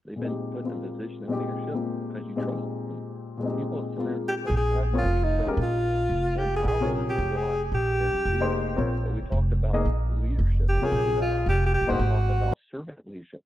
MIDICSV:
0, 0, Header, 1, 5, 480
1, 0, Start_track
1, 0, Tempo, 267499
1, 382, Time_signature, 4, 2, 24, 8
1, 22495, End_track
2, 0, Start_track
2, 0, Title_t, "Alto saxophone"
2, 0, Program_c, 0, 65
2, 7690, Note_on_c, 0, 67, 72
2, 7801, Note_off_c, 0, 67, 0
2, 8012, Note_on_c, 0, 68, 79
2, 8132, Note_off_c, 0, 68, 0
2, 8200, Note_on_c, 0, 68, 90
2, 8592, Note_off_c, 0, 68, 0
2, 8939, Note_on_c, 0, 65, 81
2, 9405, Note_on_c, 0, 63, 78
2, 9432, Note_off_c, 0, 65, 0
2, 9850, Note_off_c, 0, 63, 0
2, 10092, Note_on_c, 0, 65, 82
2, 11446, Note_on_c, 0, 67, 72
2, 11473, Note_off_c, 0, 65, 0
2, 11737, Note_off_c, 0, 67, 0
2, 11774, Note_on_c, 0, 68, 78
2, 11933, Note_off_c, 0, 68, 0
2, 11978, Note_on_c, 0, 68, 91
2, 12401, Note_off_c, 0, 68, 0
2, 12737, Note_on_c, 0, 67, 72
2, 13220, Note_on_c, 0, 68, 82
2, 13247, Note_off_c, 0, 67, 0
2, 13679, Note_off_c, 0, 68, 0
2, 13903, Note_on_c, 0, 67, 86
2, 15532, Note_off_c, 0, 67, 0
2, 19179, Note_on_c, 0, 67, 82
2, 19463, Note_on_c, 0, 68, 100
2, 19490, Note_off_c, 0, 67, 0
2, 20102, Note_off_c, 0, 68, 0
2, 20128, Note_on_c, 0, 65, 70
2, 20547, Note_off_c, 0, 65, 0
2, 20613, Note_on_c, 0, 67, 81
2, 20854, Note_off_c, 0, 67, 0
2, 20921, Note_on_c, 0, 67, 83
2, 21054, Note_off_c, 0, 67, 0
2, 21065, Note_on_c, 0, 67, 78
2, 21350, Note_on_c, 0, 66, 74
2, 21377, Note_off_c, 0, 67, 0
2, 22495, Note_off_c, 0, 66, 0
2, 22495, End_track
3, 0, Start_track
3, 0, Title_t, "Grand piano"
3, 0, Program_c, 1, 0
3, 288, Note_on_c, 1, 46, 37
3, 335, Note_on_c, 1, 56, 37
3, 386, Note_on_c, 1, 60, 34
3, 436, Note_on_c, 1, 63, 33
3, 488, Note_on_c, 1, 67, 39
3, 1108, Note_off_c, 1, 56, 0
3, 1134, Note_on_c, 1, 56, 28
3, 1142, Note_off_c, 1, 60, 0
3, 1166, Note_on_c, 1, 58, 28
3, 1169, Note_on_c, 1, 60, 32
3, 1183, Note_on_c, 1, 65, 37
3, 2260, Note_off_c, 1, 46, 0
3, 2278, Note_off_c, 1, 56, 0
3, 2294, Note_on_c, 1, 46, 47
3, 2296, Note_off_c, 1, 60, 0
3, 2305, Note_on_c, 1, 56, 44
3, 2312, Note_off_c, 1, 58, 0
3, 2321, Note_off_c, 1, 65, 0
3, 2322, Note_on_c, 1, 60, 42
3, 2326, Note_off_c, 1, 63, 0
3, 2353, Note_off_c, 1, 67, 0
3, 2353, Note_on_c, 1, 63, 44
3, 2380, Note_on_c, 1, 67, 55
3, 3057, Note_off_c, 1, 56, 0
3, 3084, Note_on_c, 1, 56, 33
3, 3104, Note_off_c, 1, 60, 0
3, 3113, Note_on_c, 1, 58, 33
3, 3131, Note_on_c, 1, 60, 29
3, 3141, Note_on_c, 1, 65, 38
3, 4210, Note_off_c, 1, 46, 0
3, 4222, Note_off_c, 1, 56, 0
3, 4224, Note_off_c, 1, 60, 0
3, 4232, Note_off_c, 1, 63, 0
3, 4237, Note_on_c, 1, 46, 43
3, 4241, Note_off_c, 1, 67, 0
3, 4248, Note_off_c, 1, 58, 0
3, 4249, Note_on_c, 1, 56, 41
3, 4251, Note_on_c, 1, 60, 44
3, 4258, Note_on_c, 1, 63, 37
3, 4262, Note_off_c, 1, 65, 0
3, 4268, Note_on_c, 1, 67, 44
3, 6028, Note_off_c, 1, 46, 0
3, 6055, Note_on_c, 1, 46, 45
3, 6072, Note_off_c, 1, 56, 0
3, 6099, Note_on_c, 1, 56, 43
3, 6126, Note_off_c, 1, 60, 0
3, 6153, Note_on_c, 1, 60, 38
3, 6170, Note_off_c, 1, 63, 0
3, 6175, Note_off_c, 1, 67, 0
3, 6198, Note_on_c, 1, 63, 45
3, 6246, Note_on_c, 1, 67, 45
3, 7088, Note_off_c, 1, 56, 0
3, 7115, Note_on_c, 1, 56, 37
3, 7123, Note_off_c, 1, 60, 0
3, 7133, Note_on_c, 1, 58, 33
3, 7149, Note_on_c, 1, 60, 33
3, 7168, Note_on_c, 1, 65, 42
3, 8030, Note_off_c, 1, 46, 0
3, 8079, Note_off_c, 1, 56, 0
3, 8088, Note_off_c, 1, 58, 0
3, 8096, Note_off_c, 1, 60, 0
3, 8101, Note_off_c, 1, 63, 0
3, 8105, Note_off_c, 1, 65, 0
3, 8125, Note_off_c, 1, 67, 0
3, 8856, Note_on_c, 1, 60, 51
3, 8856, Note_on_c, 1, 65, 47
3, 8871, Note_on_c, 1, 70, 46
3, 8877, Note_on_c, 1, 73, 53
3, 9025, Note_off_c, 1, 60, 0
3, 9025, Note_off_c, 1, 65, 0
3, 9033, Note_off_c, 1, 70, 0
3, 9036, Note_off_c, 1, 73, 0
3, 9806, Note_on_c, 1, 56, 58
3, 9807, Note_on_c, 1, 61, 48
3, 9821, Note_on_c, 1, 67, 55
3, 9837, Note_on_c, 1, 70, 67
3, 9981, Note_off_c, 1, 56, 0
3, 9982, Note_off_c, 1, 61, 0
3, 9989, Note_off_c, 1, 67, 0
3, 9997, Note_off_c, 1, 70, 0
3, 12216, Note_on_c, 1, 48, 59
3, 12222, Note_on_c, 1, 65, 51
3, 12236, Note_on_c, 1, 70, 50
3, 12237, Note_on_c, 1, 73, 61
3, 12848, Note_off_c, 1, 48, 0
3, 12851, Note_off_c, 1, 65, 0
3, 12859, Note_off_c, 1, 70, 0
3, 12859, Note_off_c, 1, 73, 0
3, 15078, Note_on_c, 1, 58, 60
3, 15087, Note_on_c, 1, 63, 57
3, 15100, Note_on_c, 1, 68, 57
3, 15103, Note_on_c, 1, 72, 66
3, 15718, Note_off_c, 1, 58, 0
3, 15723, Note_off_c, 1, 63, 0
3, 15728, Note_on_c, 1, 60, 57
3, 15729, Note_off_c, 1, 68, 0
3, 15731, Note_off_c, 1, 72, 0
3, 15740, Note_on_c, 1, 65, 47
3, 15745, Note_on_c, 1, 70, 48
3, 15755, Note_on_c, 1, 73, 57
3, 16008, Note_off_c, 1, 60, 0
3, 16014, Note_off_c, 1, 65, 0
3, 16016, Note_off_c, 1, 70, 0
3, 16021, Note_off_c, 1, 73, 0
3, 17463, Note_on_c, 1, 58, 66
3, 17472, Note_on_c, 1, 63, 58
3, 17479, Note_on_c, 1, 68, 64
3, 17481, Note_on_c, 1, 75, 68
3, 17648, Note_off_c, 1, 58, 0
3, 17653, Note_off_c, 1, 63, 0
3, 17656, Note_off_c, 1, 68, 0
3, 17657, Note_off_c, 1, 75, 0
3, 19406, Note_on_c, 1, 48, 50
3, 19418, Note_on_c, 1, 65, 51
3, 19427, Note_on_c, 1, 70, 49
3, 19428, Note_on_c, 1, 73, 57
3, 20036, Note_off_c, 1, 48, 0
3, 20042, Note_off_c, 1, 65, 0
3, 20046, Note_off_c, 1, 70, 0
3, 20047, Note_off_c, 1, 73, 0
3, 21303, Note_on_c, 1, 58, 64
3, 21318, Note_on_c, 1, 63, 57
3, 21331, Note_on_c, 1, 68, 59
3, 21332, Note_on_c, 1, 72, 68
3, 21481, Note_off_c, 1, 58, 0
3, 21489, Note_off_c, 1, 63, 0
3, 21495, Note_off_c, 1, 68, 0
3, 21496, Note_off_c, 1, 72, 0
3, 22495, End_track
4, 0, Start_track
4, 0, Title_t, "Upright bass"
4, 0, Program_c, 2, 32
4, 8071, Note_on_c, 2, 34, 70
4, 8989, Note_off_c, 2, 34, 0
4, 9037, Note_on_c, 2, 29, 66
4, 9757, Note_off_c, 2, 29, 0
4, 9996, Note_on_c, 2, 34, 75
4, 10913, Note_off_c, 2, 34, 0
4, 10936, Note_on_c, 2, 29, 70
4, 11863, Note_off_c, 2, 29, 0
4, 11925, Note_on_c, 2, 34, 64
4, 12838, Note_off_c, 2, 34, 0
4, 12888, Note_on_c, 2, 29, 70
4, 13799, Note_off_c, 2, 29, 0
4, 13848, Note_on_c, 2, 34, 67
4, 14564, Note_off_c, 2, 34, 0
4, 14811, Note_on_c, 2, 29, 67
4, 15720, Note_off_c, 2, 29, 0
4, 15759, Note_on_c, 2, 34, 66
4, 16477, Note_off_c, 2, 34, 0
4, 16723, Note_on_c, 2, 29, 73
4, 17634, Note_off_c, 2, 29, 0
4, 17683, Note_on_c, 2, 34, 68
4, 18592, Note_off_c, 2, 34, 0
4, 18637, Note_on_c, 2, 29, 70
4, 19352, Note_off_c, 2, 29, 0
4, 19593, Note_on_c, 2, 34, 72
4, 20503, Note_off_c, 2, 34, 0
4, 20567, Note_on_c, 2, 29, 72
4, 21153, Note_off_c, 2, 29, 0
4, 21196, Note_on_c, 2, 32, 47
4, 21335, Note_off_c, 2, 32, 0
4, 21346, Note_on_c, 2, 31, 56
4, 21495, Note_off_c, 2, 31, 0
4, 21518, Note_on_c, 2, 32, 72
4, 22420, Note_off_c, 2, 32, 0
4, 22495, End_track
5, 0, Start_track
5, 0, Title_t, "Muted upright bass strokes"
5, 9814, Note_on_c, 9, 29, 31
5, 9994, Note_off_c, 9, 29, 0
5, 14611, Note_on_c, 9, 29, 34
5, 14791, Note_off_c, 9, 29, 0
5, 16553, Note_on_c, 9, 29, 32
5, 16732, Note_off_c, 9, 29, 0
5, 22495, End_track
0, 0, End_of_file